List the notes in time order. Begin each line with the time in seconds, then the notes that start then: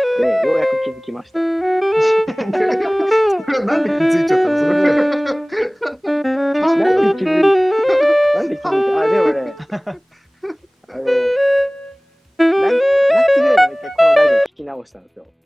0.04 B4
0.24 E5
0.44 C5
0.61 C5
1.35 E4
1.62 F#4
1.81 G4
1.92 A4
2.54 F#4
2.82 G4
3.11 A4
3.70 D4
3.88 D4
4.00 E4
4.29 F#4
4.47 D4
6.07 D4
6.24 C4
6.37 C#4
6.54 D4
6.66 E4
6.84 F#4
6.97 G4
7.14 B3
7.25 D#4
7.43 G4
7.55 F#4
7.71 A4
7.84 C5
8.01 D5
8.71 G4
9.02 A4
11.07 B4
11.37 C#5
12.40 E4
12.52 G4
12.69 B4
12.81 C#5
13.11 E5
13.28 C#5
13.41 D5
13.57 F#5
13.99 E5
14.16 D5
14.28 C#5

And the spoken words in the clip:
て、ようやく気づきました。それはなんで気づいちゃったの？それ。なんで気づいなんで気づいた？あ、でもね、 あの、なん夏ぐらいのも一回このラジオ聞き直したんですよ。